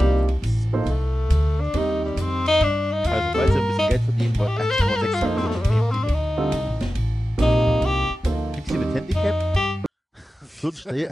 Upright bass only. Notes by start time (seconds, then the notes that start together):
0.00 C2
0.42 A1
0.86 C2
1.29 D2
1.73 D#2
2.16 F2
2.60 G2
3.04 D#2
3.47 G2
3.91 A#2
4.35 A2
4.79 G2
5.21 F2
5.65 A2
6.08 D2
6.52 C2
6.66 A1
6.81 F1
6.95 A1
7.38 A#1
7.81 C2
8.09 muted upright bass stroke
8.23 D2
8.67 D#2
8.96 muted upright bass stroke
9.11 F2
9.54 G2